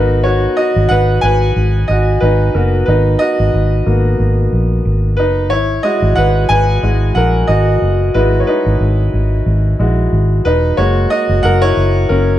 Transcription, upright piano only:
Already playing: B3 D#4 F#4 A#4 B4
0.23 F#4 C#5
0.57 F#4 D#5
0.89 B4 F#5
1.21 B4 G#5
1.88 F#4 D#5
2.20 D#4 B4
2.54 B3 F#4 A#4
2.86 D#4 B4
3.19 F#4 D#5
3.86 A#3 B3 F#4
5.17 D#4 B4
5.50 E4 C#5
5.83 G#3 E4 F#4 D#5
6.16 B4 F#5
6.49 B4 G#5
6.83 G#3 E4 F#4
7.15 A#4 F#5
7.47 F#4 D#5
8.14 G#3 E4 F#4 B4
8.40 C#5
8.47 D#4 B4
9.79 G#3 E4 F#4
10.45 D#4 B4
10.77 G#3 A#3 F#4 C#5
11.10 F#4 D#5
11.43 A#4 F#5
11.62 E4 C#5
12.09 C#4 A#4

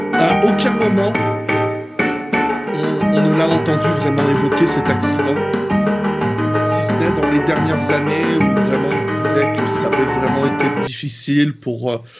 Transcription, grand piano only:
Already playing: G3 A#3 D4
0.13 F#4 F#5
0.30 G4 A#4 D#5 G5
0.47 G3 A#3 D#4
1.14 D#4 G4 A4
1.49 D#4 G4 A4
2.00 D4 F#4 A4
2.34 D4 F#4 A4
2.67 G3 G4 A#4
3.00 D#3 D#4 D#5
3.17 G3 G4 A#4
3.34 G3 G4 A#4
3.68 D#3 D#4 D#5
3.84 D#3 D#4 D#5
4.18 G3 G4 A4
4.52 D3 D4 D5
4.68 F#3 F#4 A4
5.03 D3 D4 D5
5.35 G3 G4 A#4
5.70 D#3 D#4 D#5
5.87 G3 G4 A#4
6.04 G3 G4 A#4
6.37 D#3 D#4 D#5
6.54 D#3 D#4 D#5
6.88 G3 G4 A4
7.22 D3 D4 D5
7.38 F#3 F#4 A4
7.72 D3 D4 D5
8.06 G3 G4 A#4
8.40 D#3 D#4 D#5
8.56 G3 G4 A#4
8.73 G3 G4 A#4
9.07 D#3 D#4 D#5
9.25 D#3 D#4 D#5
9.58 G3 G4 A4
9.91 D3 D4 D5
10.08 F#3 F#4 A4
10.42 D3 D4 D5
10.76 G3 G4 A#4

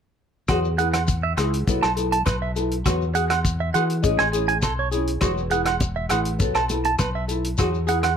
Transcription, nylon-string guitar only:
0.49 F#3 B3 E4 G#4
0.78 B3 E4 G#4
1.38 B3 E4 G#4
1.67 F#3 B3 E4 A4
1.97 B3 E4 A4
2.56 B3 E4 A4
2.86 F#3 B3 F#4, muted nylon-string guitar stroke
3.14 F#4 G#4, muted nylon-string guitar stroke
3.74 B3 F#4 G#4
4.02 G#3 C#4 E4 G#4
4.33 C#4 E4 G#4
4.91 C#4 E4 G#4
5.21 F#3 B3 E4 G#4
5.50 B3 E4 G#4
6.09 B3 E4 G#4
6.39 F#3 B3 A4, muted nylon-string guitar stroke
6.70 B3 E4 A4
7.28 E4 A4
7.58 F#3 E4 G#4, muted nylon-string guitar stroke
7.87 B3 E4 G#4

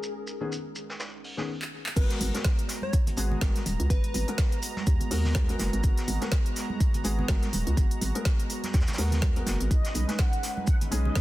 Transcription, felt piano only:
0.41 D#3 B3 C#4 G#4
1.37 D#3 B3 C#4 G#4
1.96 G#3 B3 F#4 A#4
2.34 G#3 B3 F#4 A#4
3.17 G#3 B3 F#4 G#4
3.41 G#3 B3 A#4
4.28 G#3 B3 F#4 A#4
5.11 G#3 B3 F#4 A#4
5.48 G#3 B3 F#4 A#4
6.21 G#3 B3 F#4 A#4
7.04 G#3 B3 F#4 G#4
7.28 G#3 B3 F#4 A#4
8.15 G#3 B3 F#4 A#4
8.98 G#3 B3 F#4 A#4
9.36 G#3 B3 F#4 A#4
10.08 G#3 C#4 D#4 B4
10.91 G#3 C#4 D#4 G#4
11.15 G#3 C#4 D#4 B4

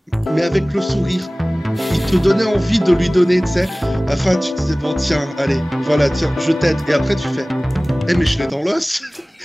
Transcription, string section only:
0.12 C3 G3 A3 E4
4.19 C3 E3 D4 B4
8.26 G3 A3 E4

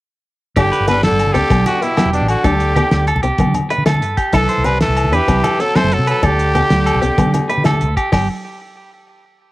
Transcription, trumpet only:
0.58 G4
0.89 B4
1.03 A4
1.33 G4
1.67 F#4
1.83 E4
2.13 D4
2.29 F#4
2.45 G4
4.33 A4
4.64 B4
4.81 A4
5.14 G4
5.61 A4
5.76 C5
5.93 A4
6.10 A4
6.25 G4

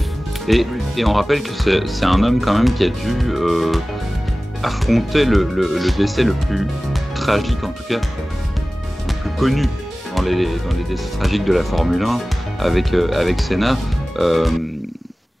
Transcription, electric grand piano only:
0.00 G#3 A#3 C#4 D#4 G#4
0.40 G#3 A#3 C#4 D#4 A#4
0.67 G#3 A#3 C#4 D#4 G#4
1.06 F#3 A#3 B3 D#4 G#4
1.47 F#3 A#3 B3 D#4 G#4
1.86 F#3 A#3 B3 D#4 A#4
2.13 F#3 A#3 B3 D#4 G#4
2.39 F#3 G#3 B3 D#4 F#4
2.80 F#3 A#3 B3 D#4 G#4
3.19 F#3 A#3 B3 D#4 G#4
3.61 F#3 A#3 B3 D#4 G#4
4.00 F#3 A#3 B3 D#4 A#4
4.27 F#3 A#3 B3 D#4 G#4
4.54 F#3 A#3 B3 D#4 F#4
4.95 F#3 A#3 B3 D#4 G#4
5.34 E3 B3 C#4 D#4 G#4
5.76 E3 B3 C#4 D#4 G#4
6.15 E3 B3 C#4 D#4 A#4
6.41 E3 B3 C#4 D#4 G#4
6.68 E3 B3 C#4 D#4 F#4
7.10 E3 B3 C#4 D#4 G#4
7.49 G#3 A#3 C#4 D#4 G#4
7.90 G#3 A#3 C#4 D#4 G#4
8.29 G#3 A#3 C#4 D#4 A#4
8.56 G#3 A#3 C#4 D#4 G#4
8.83 G#3 A#3 C#4 D#4 F#4
9.25 G#3 A#3 C#4 D#4 G#4
9.63 F#3 A#3 B3 G#4
10.05 F#3 A#3 B3 D#4 G#4
10.44 F#3 A#3 B3 D#4 A#4
10.71 F#3 A#3 B3 D#4 G#4
10.98 F#3 G#3 B3 D#4 F#4
11.39 F#3 A#3 B3 D#4 G#4
11.78 F#3 A#3 B3 D#4 G#4
12.19 F#3 A#3 B3 D#4 G#4
12.58 F#3 A#3 B3 D#4 A#4
12.85 F#3 A#3 B3 D#4 G#4
13.12 F#3 A#3 B3 D#4 F#4
13.52 F#3 A#3 B3 D#4 G#4
13.92 E3 B3 C#4 D#4 G#4
14.33 E3 B3 C#4 D#4 G#4

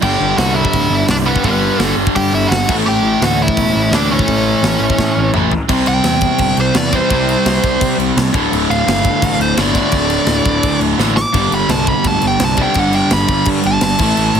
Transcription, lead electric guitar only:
0.03 G4 G5
0.38 F#4 F#5
0.55 E4 E5
1.11 D4 D5
1.26 B3 B4
1.45 B3 B4
2.16 G4 G5
2.34 E4 E5
2.48 F#4 F#5
2.86 G4 G5
3.22 F#4 F#5
3.42 E4 E5
3.94 D4 D5
4.11 C#4 C#5
5.88 G5
6.61 C5
6.77 D5
6.95 C5
8.70 F5
9.42 C5
9.60 D5
9.77 D5
11.17 D6
11.55 B5
11.70 A5
11.88 B5
12.07 A5
12.27 G5
12.44 A5
12.62 G5
12.79 F#5
12.95 G5
13.13 B5
13.67 A5
13.84 A5

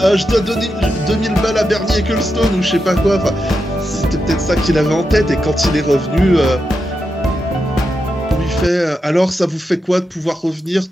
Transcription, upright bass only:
0.83 D2
1.09 D2
1.90 D2
2.97 G1
3.24 G1
4.04 G1
4.84 D2
5.37 D2
6.18 D2
7.24 C2
7.51 C2
8.31 C2

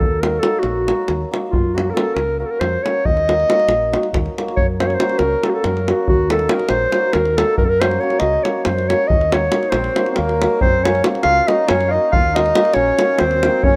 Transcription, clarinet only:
Already playing: A4
0.21 A#4
0.39 A4
0.59 F#4
1.51 F4
1.74 F#4
1.90 A4 A#4
2.14 A#4
2.39 A#4
2.46 A4
2.51 A#4
2.60 C5
2.83 C#5
3.05 D#5
4.57 C#5
4.80 C5
4.87 C#5
4.94 C5
5.19 A#4
5.45 A4
5.50 F#4
5.54 A4
5.65 A#4
5.91 F#4
6.09 F#4
6.31 A4
6.53 A#4
6.70 C5
7.13 A#4
7.37 A4
7.58 A#4
7.65 A4 A#4
7.81 C5
8.00 C#5
8.19 D#5
8.43 C#5
8.64 C5
8.88 C#5
9.07 D#5
9.33 C#5
9.70 C5
10.10 C5
10.16 A#4
10.61 C5
10.84 C#5
11.23 F5
11.48 D#5
11.68 C#5
11.89 D#5 F5
12.12 F5
12.35 D#5
12.74 C#5
13.20 C5
13.64 C#5

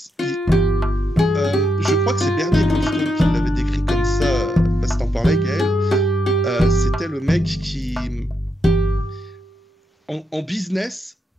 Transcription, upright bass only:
0.47 G1
1.16 G2
2.52 G1
3.21 G1
4.56 G1
5.24 G2
6.60 G1
7.28 G1
8.64 G1

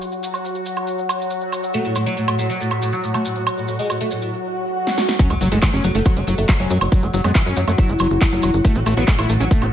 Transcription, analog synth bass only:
5.30 F#1
5.41 F#1
5.52 F#1
5.73 F#1
5.84 F#1
5.95 F#1
6.16 F#1
6.27 F#1
6.38 F#1
6.60 F#1
6.70 F#2
6.81 F#1
7.03 F#1
7.14 F#1
7.24 F#2
7.46 F#2
7.57 F#2
7.68 F#2
7.89 F#1
8.00 F#1
8.11 F#1
8.32 F#1
8.43 E1
8.54 F#1
8.75 A1
8.86 A1
8.97 A1
9.19 A1
9.29 A1
9.40 A1
9.62 A1

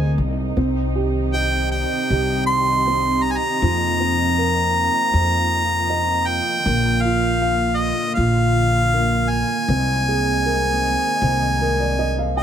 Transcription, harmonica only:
Already playing: G#5
1.33 G5
1.72 G5
2.47 C6
3.23 A#5
3.31 G#5
3.37 A#5
6.27 G5
7.02 F5
7.77 D#5
8.15 F5
9.30 G#5
12.37 D#5

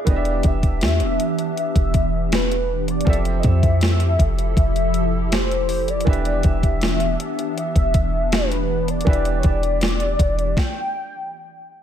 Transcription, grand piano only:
0.05 E3 B3 D4 G4
0.10 D#5
0.16 E5
3.05 F3 C4 G4 A4
3.10 E5
6.05 E3 D4 G4 B4
6.10 E5
9.05 E3 D4 G4 B4
9.10 E5

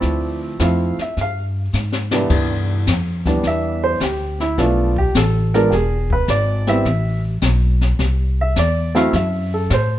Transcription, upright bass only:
0.03 D2
0.60 F2
0.98 muted upright bass stroke
1.17 G2
1.73 G#2
2.30 G2
2.87 F2
3.43 E2
4.00 D2
4.58 B1
5.15 A1
5.72 E1
6.28 G#1
6.85 A1
7.42 B1
7.99 C2
8.56 E2
9.13 F#2
9.70 A2

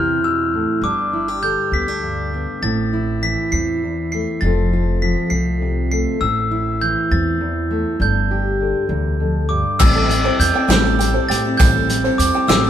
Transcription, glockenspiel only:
Already playing: F6
0.24 E6
0.84 D6
1.43 G6
1.74 B6
2.63 A6
3.23 B6
3.52 C7
4.12 C7
4.41 A6
5.02 B6
5.30 C7
5.92 C7
6.21 E6
6.81 G6
7.12 A6
8.02 G6
9.49 D6
9.79 E6
10.40 G6
10.70 G6
11.29 A6
11.57 G6
12.18 D6
12.48 E6

